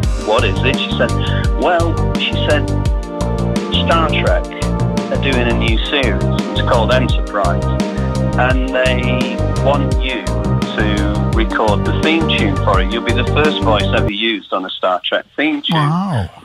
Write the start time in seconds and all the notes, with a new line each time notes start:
0.03 G3 A#3 D4 A#4 D5, kick, closed hi-hat, crash
0.21 closed hi-hat
0.39 G1, closed hi-hat
0.56 G1, closed hi-hat
0.74 snare, closed hi-hat
0.92 D2, closed hi-hat
1.09 G1, closed hi-hat
1.27 G1, closed hi-hat
1.44 kick, closed hi-hat
1.62 closed hi-hat
1.80 G1, closed hi-hat
1.97 G1, closed hi-hat
2.15 snare, closed hi-hat
2.33 G1, closed hi-hat
2.50 G1, closed hi-hat
2.68 G1, closed hi-hat
2.85 F3 A#3 A4 D5, kick, closed hi-hat
3.03 closed hi-hat
3.21 A#1, closed hi-hat
3.38 A#1, closed hi-hat
3.56 snare, closed hi-hat
3.74 F2, closed hi-hat
3.91 A#1, snare, closed hi-hat
4.09 A#1, closed hi-hat
4.27 kick, closed hi-hat
4.44 closed hi-hat
4.62 A#1, closed hi-hat
4.80 A#1, closed hi-hat, mid tom
4.97 snare, closed hi-hat
5.15 A#1, closed hi-hat
5.33 A#1, closed hi-hat
5.50 A#1, closed hi-hat
5.68 G3 C4 D#4 A#4 D#5, kick, closed hi-hat
5.86 closed hi-hat
6.03 C2, closed hi-hat
6.21 C2, closed hi-hat
6.39 snare, closed hi-hat
6.56 G1, closed hi-hat
6.74 C2, closed hi-hat
6.92 C2, closed hi-hat
7.09 kick, closed hi-hat
7.27 closed hi-hat
7.45 C2, closed hi-hat
7.62 C2, closed hi-hat
7.80 snare, closed hi-hat
7.97 C2, closed hi-hat
8.15 C2, closed hi-hat
8.33 C2, closed hi-hat
8.50 kick, closed hi-hat
8.68 closed hi-hat
8.86 C2, closed hi-hat
9.03 C2, closed hi-hat
9.21 snare, closed hi-hat
9.39 G1, closed hi-hat
9.56 C2, snare, closed hi-hat
9.74 C2, closed hi-hat
9.91 kick, closed hi-hat
10.09 closed hi-hat
10.27 A#1, closed hi-hat
10.45 C2, closed hi-hat, mid tom
10.62 snare, closed hi-hat
10.80 C2, closed hi-hat
10.97 C2, closed hi-hat
11.15 C2, closed hi-hat
11.33 G3 A#3 D4 A#4 D5, kick, closed hi-hat
11.50 D4, closed hi-hat
11.68 G1 G3, closed hi-hat
11.86 G1 G4, closed hi-hat
12.03 G3, snare, closed hi-hat
12.21 D2 A#4, closed hi-hat
12.38 G1 G3, closed hi-hat
12.56 G1 D5, closed hi-hat
12.74 G3, kick, closed hi-hat
12.92 D4, closed hi-hat
13.09 G1 G3, closed hi-hat
13.27 G1 G4, closed hi-hat
13.45 G3, snare, closed hi-hat
13.62 G1 D4, closed hi-hat
13.80 G1 G3, closed hi-hat
13.97 G1 G4, closed hi-hat